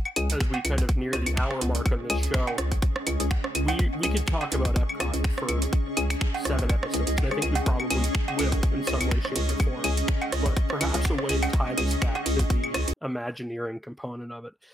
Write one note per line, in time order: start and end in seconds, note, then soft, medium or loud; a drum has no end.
0.00 12.94 C#4 medium
0.05 claves medium
0.13 0.34 C#2 loud
0.13 0.28 G#3 medium
0.13 0.28 C#4 medium
0.13 12.94 G#4 medium
0.13 0.28 G#4 medium
0.13 closed hi-hat medium
0.13 claves medium
0.30 closed hi-hat medium
0.40 finger snap medium
0.40 kick loud
0.40 closed hi-hat soft
0.49 12.94 D#5 medium
0.54 12.94 C#6 medium
0.54 cowbell loud
0.54 claves medium
0.65 0.83 C#2 medium
0.65 closed hi-hat medium
0.65 claves medium
0.78 kick medium
0.78 closed hi-hat medium
0.89 kick loud
0.89 closed hi-hat soft
1.13 1.23 C#2 loud
1.13 cross-stick medium
1.13 closed hi-hat medium
1.13 claves medium
1.26 1.43 C#2 medium
1.26 closed hi-hat medium
1.26 claves medium
1.37 finger snap loud
1.37 kick loud
1.37 closed hi-hat soft
1.51 cross-stick medium
1.61 1.80 C#2 medium
1.61 closed hi-hat loud
1.75 closed hi-hat medium
1.86 kick loud
1.86 closed hi-hat soft
1.86 claves medium
2.10 2.28 C#2 loud
2.10 2.17 G#3 medium
2.10 2.17 C#4 medium
2.10 2.17 G#4 loud
2.10 closed hi-hat loud
2.10 claves medium
2.23 closed hi-hat medium
2.34 finger snap loud
2.34 kick loud
2.34 closed hi-hat soft
2.47 cowbell loud
2.47 claves medium
2.58 2.76 C#2 medium
2.58 cross-stick medium
2.58 closed hi-hat loud
2.72 kick medium
2.72 closed hi-hat medium
2.82 kick loud
2.82 closed hi-hat soft
2.96 cross-stick medium
3.07 3.16 C#2 loud
3.07 closed hi-hat loud
3.07 claves medium
3.20 3.37 C#2 medium
3.20 3.26 G#3 medium
3.20 3.26 C#4 medium
3.20 3.26 G#4 medium
3.20 closed hi-hat medium
3.31 finger snap loud
3.31 kick loud
3.31 closed hi-hat soft
3.31 cowbell medium
3.44 cross-stick medium
3.55 3.73 C#2 medium
3.55 closed hi-hat loud
3.55 claves medium
3.68 closed hi-hat medium
3.68 cowbell medium
3.68 claves medium
3.79 kick loud
3.79 closed hi-hat soft
4.03 4.21 C#2 loud
4.03 4.15 G#3 medium
4.03 4.15 C#4 medium
4.03 4.15 G#4 medium
4.03 closed hi-hat loud
4.03 claves medium
4.17 closed hi-hat medium
4.28 finger snap medium
4.28 kick loud
4.28 closed hi-hat soft
4.28 claves medium
4.41 cowbell medium
4.41 claves medium
4.52 4.70 C#2 medium
4.52 closed hi-hat loud
4.65 kick medium
4.65 closed hi-hat medium
4.76 kick loud
4.76 closed hi-hat soft
4.89 claves medium
5.00 5.10 C#2 loud
5.00 cross-stick medium
5.00 closed hi-hat loud
5.00 claves medium
5.13 5.30 C#2 medium
5.13 closed hi-hat medium
5.24 finger snap loud
5.24 kick loud
5.24 closed hi-hat soft
5.38 cross-stick medium
5.48 5.67 C#2 medium
5.48 closed hi-hat loud
5.48 claves medium
5.62 closed hi-hat medium
5.73 kick loud
5.73 closed hi-hat soft
5.97 6.15 C#2 loud
5.97 6.04 G#3 medium
5.97 6.04 C#4 medium
5.97 6.04 G#4 loud
5.97 closed hi-hat loud
5.97 claves medium
6.10 finger snap medium
6.10 closed hi-hat medium
6.10 claves medium
6.21 finger snap medium
6.21 kick loud
6.21 closed hi-hat soft
6.34 cowbell medium
6.45 6.63 C#2 medium
6.45 cross-stick medium
6.45 closed hi-hat loud
6.59 kick medium
6.59 closed hi-hat medium
6.69 kick loud
6.69 closed hi-hat soft
6.69 claves medium
6.83 cross-stick medium
6.94 7.03 C#2 loud
6.94 7.01 G#3 medium
6.94 7.01 C#4 medium
6.94 7.01 G#4 medium
6.94 closed hi-hat loud
7.07 7.24 C#2 medium
7.07 closed hi-hat medium
7.18 finger snap medium
7.18 kick loud
7.18 closed hi-hat soft
7.18 cowbell medium
7.31 7.41 G#3 loud
7.31 7.41 C#4 medium
7.31 7.41 G#4 loud
7.31 cross-stick medium
7.31 claves medium
7.42 7.60 C#2 loud
7.42 closed hi-hat loud
7.42 claves medium
7.55 closed hi-hat soft
7.55 cowbell medium
7.66 kick loud
7.66 closed hi-hat soft
7.80 claves medium
7.90 8.09 C#2 loud
7.90 8.02 G#3 medium
7.90 8.02 C#4 medium
7.90 8.02 G#4 medium
7.90 closed hi-hat medium
7.90 ride medium
7.90 claves medium
8.04 closed hi-hat medium
8.15 finger snap medium
8.15 kick loud
8.15 closed hi-hat soft
8.28 cowbell medium
8.28 claves medium
8.39 8.57 C#2 medium
8.39 closed hi-hat medium
8.39 ride medium
8.39 claves medium
8.52 kick medium
8.52 closed hi-hat medium
8.63 kick loud
8.63 closed hi-hat soft
8.87 8.97 C#2 loud
8.87 cross-stick medium
8.87 closed hi-hat loud
8.87 ride medium
8.87 claves medium
9.01 9.17 C#2 medium
9.01 closed hi-hat medium
9.01 claves medium
9.11 finger snap medium
9.11 kick loud
9.11 closed hi-hat soft
9.25 cross-stick medium
9.36 9.54 C#2 medium
9.36 closed hi-hat medium
9.36 ride medium
9.49 closed hi-hat medium
9.60 kick loud
9.60 closed hi-hat soft
9.60 claves medium
9.84 10.02 C#2 loud
9.84 9.92 G#3 medium
9.84 9.92 C#4 medium
9.84 9.92 G#4 loud
9.84 closed hi-hat medium
9.84 ride medium
9.84 claves medium
9.97 closed hi-hat medium
10.08 finger snap medium
10.08 kick loud
10.08 closed hi-hat soft
10.22 cowbell medium
10.22 claves medium
10.32 10.50 C#2 medium
10.32 cross-stick medium
10.32 closed hi-hat medium
10.32 ride medium
10.46 kick medium
10.46 closed hi-hat medium
10.57 kick loud
10.57 closed hi-hat soft
10.70 cross-stick medium
10.81 10.90 C#2 loud
10.81 closed hi-hat medium
10.81 ride medium
10.81 claves medium
10.94 11.11 C#2 medium
10.94 11.00 G#3 medium
10.94 11.00 C#4 medium
10.94 11.00 G#4 medium
10.94 closed hi-hat medium
11.05 finger snap medium
11.05 kick loud
11.05 closed hi-hat soft
11.05 cowbell medium
11.18 cross-stick medium
11.29 11.47 C#2 medium
11.29 closed hi-hat medium
11.29 ride medium
11.29 claves medium
11.43 closed hi-hat medium
11.43 cowbell medium
11.43 claves medium
11.53 kick loud
11.53 closed hi-hat soft
11.78 11.96 C#2 loud
11.78 11.90 G#3 medium
11.78 11.90 C#4 medium
11.78 11.90 G#4 medium
11.78 closed hi-hat medium
11.78 ride medium
11.78 claves medium
11.91 closed hi-hat medium
12.02 finger snap medium
12.02 kick loud
12.02 closed hi-hat soft
12.02 claves medium
12.15 cowbell medium
12.15 claves soft
12.26 12.44 C#2 medium
12.26 closed hi-hat medium
12.26 ride medium
12.39 kick medium
12.39 closed hi-hat medium
12.50 kick loud
12.50 closed hi-hat soft
12.64 claves medium
12.74 12.84 C#2 loud
12.74 cross-stick medium
12.74 closed hi-hat medium
12.74 ride medium
12.74 claves medium
12.88 12.94 C#2 medium
12.88 closed hi-hat medium